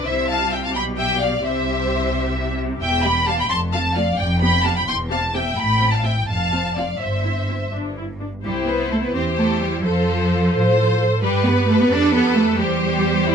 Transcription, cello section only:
0.06 0.72 C3 medium
0.75 1.44 B2 medium
1.45 2.79 C3 medium
2.82 3.38 E2 medium
3.49 4.07 F2 medium
4.18 4.76 F2 medium
4.88 5.45 E2 medium
5.57 6.15 A2 medium
6.27 6.87 F2 medium
6.99 7.60 G2 medium
7.72 8.32 G2 soft
8.44 8.52 G3 medium
8.68 8.91 B3 medium
8.91 9.03 A3 medium
9.04 9.15 B3 medium
9.15 9.23 C4 medium
9.38 9.61 A3 medium
9.61 9.84 G3 medium
9.85 11.00 F3 medium
11.23 11.44 G3 medium
11.46 11.69 B3 medium
11.68 11.80 A3 medium
11.81 11.92 B3 medium
11.92 12.14 D4 loud
12.15 12.37 B3 medium
12.37 12.60 A3 medium
12.60 13.34 G3 medium

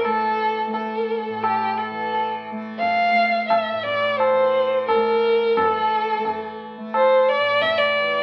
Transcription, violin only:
0.05 0.73 A4 medium
0.73 1.44 A4 medium
1.43 1.79 G4 medium
1.78 2.46 A4 medium
2.79 3.45 F5 loud
3.48 3.85 E5 medium
3.83 4.19 D5 medium
4.18 4.87 C5 medium
4.87 5.56 A#4 medium
5.56 5.67 A#4 medium
5.67 6.58 A4 medium
6.95 7.30 C5 medium
7.28 7.63 D5 loud
7.61 7.79 E5 loud
7.78 8.23 D5 medium

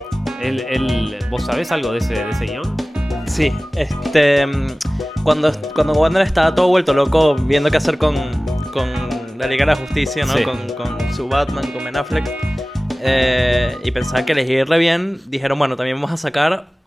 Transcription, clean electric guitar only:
0.00 0.15 F#4 medium
0.00 0.11 B4 medium
0.00 0.10 D#5 medium
0.12 muted clean electric guitar stroke soft
0.25 muted clean electric guitar stroke soft
0.43 muted clean electric guitar stroke soft
0.57 0.73 F#4 medium
0.57 0.72 B4 medium
0.57 0.72 D#5 medium
0.73 0.86 F#4 medium
0.73 0.87 B4 medium
0.73 0.88 D#5 medium
0.88 1.09 F#4 loud
0.88 1.05 B4 loud
0.88 1.04 D#5 loud
1.05 muted clean electric guitar stroke soft
1.20 muted clean electric guitar stroke soft
1.37 1.51 F#4 medium
1.37 1.52 B4 medium
1.37 1.52 D#5 medium
1.52 muted clean electric guitar stroke soft
1.84 2.00 F#4 medium
1.84 2.00 B4 medium
1.84 1.99 D#5 medium
2.00 muted clean electric guitar stroke medium
2.16 2.36 F#4 medium
2.16 2.32 B4 loud
2.16 2.32 D#5 medium
2.33 muted clean electric guitar stroke soft
2.47 2.63 F#4 medium
2.47 2.62 B4 medium
2.47 2.62 D#5 medium
2.63 muted clean electric guitar stroke soft
2.79 muted clean electric guitar stroke soft
2.96 muted clean electric guitar stroke soft
3.10 3.31 F#4 medium
3.10 3.27 B4 medium
3.10 3.27 F5 medium
3.28 muted clean electric guitar stroke medium
3.42 3.62 F#4 medium
3.42 3.63 B4 medium
3.42 3.63 D#5 loud
3.74 muted clean electric guitar stroke medium
3.91 4.04 F#4 medium
3.91 4.04 B4 medium
3.91 4.05 D#5 medium
4.05 4.26 F#4 medium
4.05 4.22 B4 loud
4.05 4.22 F5 loud
4.22 muted clean electric guitar stroke soft
4.36 4.53 F#4 medium
4.36 4.53 B4 medium
4.36 4.52 D#5 medium
4.53 muted clean electric guitar stroke soft
4.69 muted clean electric guitar stroke soft
4.85 muted clean electric guitar stroke soft
4.99 5.20 F#4 medium
4.99 5.16 B4 loud
4.99 5.15 D#5 loud
5.16 muted clean electric guitar stroke soft
5.30 muted clean electric guitar stroke soft
5.48 muted clean electric guitar stroke soft
5.63 5.79 F#4 medium
5.63 5.78 B4 medium
5.63 5.77 D#5 medium
5.79 5.93 F#4 soft
5.79 5.94 B4 medium
5.79 5.94 D#5 medium
5.95 6.15 F#4 loud
5.95 6.12 B4 loud
5.95 6.10 D#5 medium
6.12 muted clean electric guitar stroke medium
6.26 muted clean electric guitar stroke soft
6.43 6.57 F#4 medium
6.43 6.57 B4 medium
6.43 6.57 D#5 medium
6.58 muted clean electric guitar stroke soft
6.89 7.06 F#4 medium
6.89 7.06 B4 medium
6.89 7.05 D#5 medium
7.06 muted clean electric guitar stroke medium
7.21 7.41 F#4 medium
7.21 7.37 B4 medium
7.21 7.36 D#5 medium
7.37 muted clean electric guitar stroke medium
7.53 7.69 F#4 medium
7.53 7.69 B4 medium
7.53 7.69 D#5 medium
7.70 muted clean electric guitar stroke soft
7.84 muted clean electric guitar stroke soft
8.00 muted clean electric guitar stroke soft
8.15 8.36 F#4 medium
8.15 8.32 B4 loud
8.15 8.32 F5 medium
8.32 muted clean electric guitar stroke medium
8.47 8.67 F#4 loud
8.47 8.68 B4 loud
8.47 8.68 D#5 loud
8.77 muted clean electric guitar stroke soft
8.95 9.08 F#4 soft
8.95 9.09 B4 soft
8.95 9.10 D#5 medium
9.10 9.30 F#4 medium
9.10 9.26 B4 medium
9.10 9.27 F5 medium
9.27 muted clean electric guitar stroke soft
9.42 9.58 F#4 medium
9.42 9.58 B4 medium
9.42 9.57 D#5 medium
9.59 muted clean electric guitar stroke soft
9.74 muted clean electric guitar stroke soft
9.90 muted clean electric guitar stroke soft
10.06 10.26 F#4 medium
10.06 10.22 B4 loud
10.06 10.21 D#5 loud
10.22 muted clean electric guitar stroke medium
10.37 muted clean electric guitar stroke soft
10.54 muted clean electric guitar stroke soft
10.69 10.84 F#4 medium
10.69 10.84 B4 medium
10.69 10.84 D#5 medium
10.85 10.98 F#4 medium
10.85 10.99 B4 medium
10.85 10.99 D#5 medium
10.99 11.20 F#4 loud
10.99 11.16 B4 loud
10.99 11.15 D#5 loud
11.16 muted clean electric guitar stroke medium
11.32 muted clean electric guitar stroke soft
11.47 11.61 F#4 soft
11.47 11.62 B4 soft
11.47 11.62 D#5 medium
11.62 muted clean electric guitar stroke soft
11.94 12.11 F#4 medium
11.94 12.11 B4 medium
11.94 12.10 D#5 medium
12.12 muted clean electric guitar stroke medium
12.26 12.47 F#4 medium
12.26 12.43 B4 medium
12.26 12.42 D#5 medium
12.44 muted clean electric guitar stroke medium
12.58 12.74 F#4 medium
12.58 12.75 B4 medium
12.58 12.74 D#5 medium
12.75 muted clean electric guitar stroke soft
12.90 muted clean electric guitar stroke soft
13.06 muted clean electric guitar stroke soft
13.21 13.42 F#4 medium
13.21 13.37 B4 medium
13.21 13.37 F5 medium
13.37 muted clean electric guitar stroke soft
13.51 13.73 F#4 loud
13.51 13.73 B4 medium
13.51 13.74 D#5 loud
13.83 muted clean electric guitar stroke soft
14.01 14.14 F#4 medium
14.01 14.14 B4 medium
14.01 14.15 D#5 medium
14.15 14.36 F#4 medium
14.15 14.32 B4 medium
14.15 14.32 F5 loud
14.33 muted clean electric guitar stroke soft

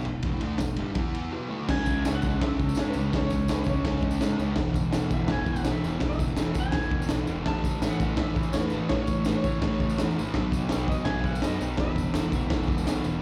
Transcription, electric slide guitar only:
1.70 2.03 G#5 loud
2.08 2.14 E5 loud
2.15 2.39 F#5 loud
2.43 2.79 E5 loud
2.79 2.87 C#5 medium
2.88 3.14 B4 medium
3.16 3.24 C#5 medium
3.27 3.52 C#5 medium
3.54 3.61 B4 medium
3.64 3.68 C#5 medium
3.69 4.37 C#5 medium
5.14 5.31 E5 loud
5.32 5.48 G#5 loud
5.52 5.69 F#5 medium
5.71 6.06 E5 medium
6.09 6.56 E5 medium
6.60 7.26 G#5 loud
7.47 7.80 A5 loud
7.82 7.90 E5 loud
7.90 8.17 F#5 loud
8.18 8.52 E5 loud
8.53 8.60 C#5 medium
8.60 8.90 B4 medium
8.89 8.99 C#5 loud
9.01 9.26 C#5 medium
9.27 9.35 B4 medium
9.36 9.41 C#5 medium
9.42 10.12 C#5 medium
10.89 11.07 D#5 medium
11.05 11.22 G#5 loud
11.26 11.42 F#5 loud
11.44 11.79 D#5 loud
11.80 12.34 E5 loud
12.35 13.02 E5 medium

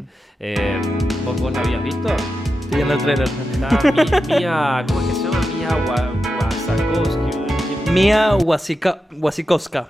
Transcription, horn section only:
0.56 0.82 E4 medium
0.56 0.82 F#4 medium
0.56 0.82 G#4 medium
0.56 0.82 A4 medium
0.56 0.82 B4 medium
1.54 1.66 E4 medium
1.54 1.66 F#4 medium
1.54 1.67 G#4 medium
1.54 1.67 A4 medium
1.54 1.67 B4 medium
2.08 2.20 E4 medium
2.08 2.21 F#4 medium
2.08 2.21 G#4 medium
2.08 2.21 A4 medium
2.08 2.21 B4 medium
2.72 2.98 D4 medium
2.72 2.98 A4 medium
2.72 2.98 B4 medium
2.72 2.98 C#5 medium
3.70 3.83 D4 medium
3.70 3.83 A4 medium
3.70 3.83 B4 medium
3.70 3.83 C#5 medium
5.32 5.45 E4 medium
5.32 5.45 G#4 medium
5.32 5.45 A4 medium
5.32 5.45 B4 medium
5.69 5.87 E4 medium
5.69 5.88 G#4 medium
5.69 5.88 A4 medium
5.69 5.88 B4 medium
6.23 6.42 E4 medium
6.23 6.42 G#4 medium
6.23 6.42 A4 medium
6.23 6.42 B4 medium
6.78 6.96 E4 medium
6.78 6.96 G#4 medium
6.78 6.96 A4 medium
6.78 6.96 B4 medium
7.48 7.61 D4 medium
7.48 7.61 A4 medium
7.48 7.61 C#5 medium
7.86 8.04 D4 medium
7.86 8.04 A4 medium
7.86 8.04 C#5 medium

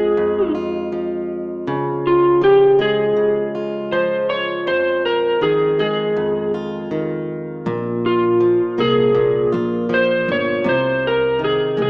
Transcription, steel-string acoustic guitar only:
0.00 0.16 F2 medium
0.00 0.92 F3 medium
0.00 2.78 G#3 soft
0.00 0.54 F4 medium
0.17 1.75 F2 medium
0.55 3.54 F4 medium
0.92 2.41 F3 medium
1.67 3.15 C#3 medium
2.41 3.92 F3 medium
2.79 5.79 G#3 medium
3.16 4.75 C#3 medium
3.55 5.44 F4 medium
3.93 5.41 F3 medium
4.67 6.15 F2 medium
5.41 6.90 D#3 medium
5.79 7.74 G#3 soft
6.17 7.66 F2 medium
6.54 9.52 F4 medium
6.91 7.74 D#3 medium
7.66 9.13 A#2 medium
8.40 9.88 F3 medium
8.78 10.74 A#3 medium
9.15 10.64 A#2 medium
9.52 10.73 F4 medium
9.89 10.73 F3 medium
10.64 11.89 C3 medium
11.39 11.89 D#3 medium
11.77 11.89 G#3 medium

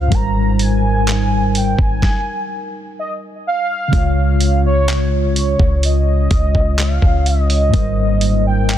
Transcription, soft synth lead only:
0.00 0.16 F5 loud
0.14 0.63 A#5 loud
0.62 1.59 G#5 loud
1.57 1.80 G5 medium
1.81 2.95 G#5 loud
2.99 3.13 D#5 medium
3.47 4.61 F5 loud
4.66 5.33 C#5 loud
5.37 5.81 C#5 medium
5.85 6.82 D#5 loud
6.80 7.29 F5 loud
7.27 8.46 D#5 loud
8.46 8.77 G5 loud

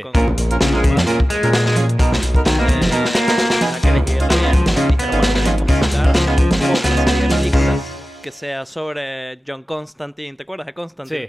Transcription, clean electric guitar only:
0.15 0.26 A#2 medium
0.61 0.72 C#3 medium
0.74 0.83 G#3 medium
0.84 0.95 C#3 medium
1.07 1.18 A#2 medium
1.30 1.65 G#3 medium
1.66 1.76 G#3 medium
1.99 2.10 B2 medium
2.46 2.57 D#3 medium
2.58 2.68 A#3 medium
2.69 2.80 D#3 medium
2.92 3.03 B2 medium
3.15 3.49 A#3 loud
3.51 3.60 A#3 medium
3.84 3.95 C#3 medium
4.30 4.41 F3 medium
4.43 4.53 B3 medium
4.53 4.64 F3 medium
4.76 4.87 C#3 medium
4.99 5.34 B3 loud
5.35 5.45 B3 medium
5.69 5.80 C#3 medium
6.15 6.26 F3 medium
6.28 6.37 B3 medium
6.38 6.49 F3 medium
6.61 6.72 C#3 medium
6.84 7.19 B3 loud
7.20 7.30 B3 medium
7.53 7.75 C#3 medium

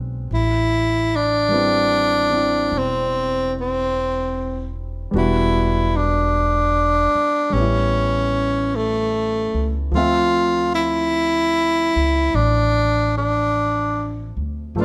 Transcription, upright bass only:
0.00 0.26 B1 soft
0.31 2.67 A1 medium
2.72 5.08 E1 medium
5.13 7.09 E1 medium
7.15 muted upright bass stroke soft
7.53 9.49 A1 medium
9.54 9.90 C#2 medium
9.92 11.89 D2 medium
11.96 12.32 C#2 soft
12.34 14.30 A1 medium
14.37 14.73 D2 medium
14.75 14.85 G1 medium

